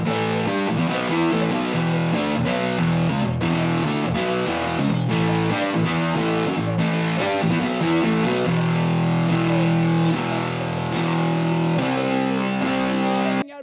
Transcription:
0.05 0.47 A2 loud
0.05 0.46 E3 medium
0.05 0.47 A3 loud
0.46 0.67 G3 loud
0.46 0.68 D4 loud
0.46 0.68 G4 loud
0.67 0.77 A2 medium
0.67 0.76 E3 medium
0.77 0.87 E3 loud
0.77 0.88 B3 loud
0.88 1.08 B2 loud
0.88 1.09 F#3 loud
0.88 1.09 B3 loud
1.09 1.30 E3 medium
1.09 1.31 B3 loud
1.09 1.31 E4 loud
1.31 1.50 A2 loud
1.31 1.51 E3 loud
1.31 1.51 A3 loud
1.50 1.71 B2 medium
1.50 1.72 F#3 loud
1.50 1.73 B3 loud
1.73 2.15 E2 medium
1.73 2.13 B2 loud
1.73 2.14 E3 loud
2.13 2.35 D3 loud
2.13 2.35 A3 loud
2.13 2.36 D4 loud
2.36 2.47 E2 medium
2.36 2.44 B2 medium
2.45 2.77 B2 medium
2.45 2.78 F#3 loud
2.45 2.78 B3 loud
2.78 3.09 E2 loud
2.78 3.09 B2 medium
2.78 3.10 E3 loud
3.09 3.20 C#3 loud
3.09 3.20 G#3 loud
3.21 3.38 E2 medium
3.21 3.38 B2 medium
3.41 3.83 E2 loud
3.41 3.83 B2 medium
3.41 3.83 E3 loud
3.84 4.04 D3 loud
3.84 4.05 A3 loud
3.84 4.05 D4 loud
4.04 4.15 E2 medium
4.04 4.13 B2 medium
4.15 4.45 B2 medium
4.15 4.46 F#3 medium
4.15 4.46 B3 loud
4.46 4.77 E2 loud
4.46 4.77 B2 loud
4.46 4.78 E3 loud
4.78 4.88 C#3 loud
4.78 4.89 G#3 loud
4.88 5.05 E2 medium
4.88 5.05 B2 medium
5.09 5.50 A2 loud
5.09 5.50 E3 loud
5.09 5.51 A3 loud
5.51 5.71 G3 loud
5.51 5.72 D4 loud
5.51 5.72 G4 loud
5.74 5.83 A2 medium
5.74 5.83 E3 medium
5.84 6.14 E3 medium
5.84 6.15 B3 medium
5.84 6.15 E4 loud
6.15 6.45 A2 medium
6.15 6.46 E3 loud
6.15 6.46 A3 loud
6.47 6.56 F#3 medium
6.47 6.57 C#4 loud
6.57 6.73 A2 medium
6.57 6.73 E3 medium
6.78 7.19 A2 medium
6.78 7.19 E3 loud
6.78 7.20 A3 loud
7.19 7.40 G3 loud
7.19 7.40 D4 loud
7.19 7.40 G4 loud
7.41 7.49 A2 medium
7.41 7.49 E3 medium
7.50 7.60 E3 medium
7.50 7.60 B3 loud
7.60 7.81 B2 medium
7.60 7.81 F#3 loud
7.60 7.81 B3 medium
7.81 8.02 E3 medium
7.81 8.02 B3 loud
7.81 8.02 E4 loud
8.02 8.23 A2 medium
8.02 8.23 E3 loud
8.02 8.24 A3 loud
8.23 8.44 B2 medium
8.23 8.44 F#3 loud
8.23 8.45 B3 loud
8.44 9.27 E2 medium
8.44 9.28 B2 loud
8.49 9.31 E3 loud
9.27 10.11 E2 medium
9.27 10.11 B2 medium
9.32 10.15 E3 loud
10.11 10.93 E2 medium
10.11 10.95 B2 medium
10.15 10.97 E3 loud
10.93 11.77 E2 medium
10.93 11.77 B2 medium
10.98 11.79 E3 loud
11.77 12.61 C3 loud
11.77 12.62 G3 loud
11.82 12.63 C4 loud
12.62 13.42 C3 medium
12.62 13.42 G3 medium
12.66 13.42 C4 medium

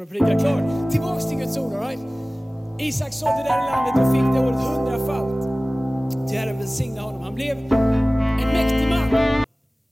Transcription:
0.20 3.92 A1 soft
0.20 3.92 A2 soft
0.20 2.97 C4 soft
0.20 2.98 A4 soft
0.20 2.99 E5 soft
3.26 3.48 E5 soft
3.26 3.48 A5 soft
3.49 3.72 F#5 soft
3.49 3.71 B5 soft
3.73 4.17 G5 soft
3.73 4.17 C6 soft
3.94 7.67 C2 soft
3.94 7.67 C3 soft
3.94 7.66 C4 soft
3.94 7.67 B4 soft
3.94 7.67 E5 soft
7.71 9.08 A1 medium
7.71 9.08 A2 soft
7.71 9.04 C4 medium
7.71 9.05 A4 medium
7.71 9.05 E5 medium
8.20 8.41 A3 medium
8.43 9.08 C4 medium
9.11 9.44 G1 medium
9.11 9.44 C4 soft
9.11 9.44 D4 medium
9.11 9.44 A4 soft
9.11 9.44 E5 medium

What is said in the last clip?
har predikat klart. Tillbaks till Guds ord, all right? Isak sådde där i landet och fick det året hundrafalt. Till Herren välsigna honom. Han blev en mäktig man.